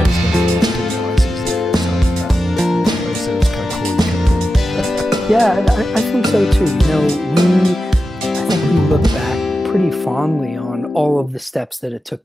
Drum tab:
CC |x---------------|----------------|----------------|----------------|
HH |--xxx-x-x-x-x-xx|x-x-x-x-x-xxx-xx|x-xxx-x-x-x-x-xx|x-x-x-x-x-xx----|
SD |----o-------o---|----o-------o---|----r-------r---|----r-------o---|
T1 |----------------|----------------|----------------|-------------o--|
T2 |----------------|----------------|----------------|--------------o-|
FT |----------------|----------------|----------------|---------------o|
BD |o-------o-----o-|o-------o-----o-|o-------o-----o-|o-------o-------|

CC |----------------|
HH |----------------|
SD |o---------------|
T1 |----------------|
T2 |----------------|
FT |----------------|
BD |o---------------|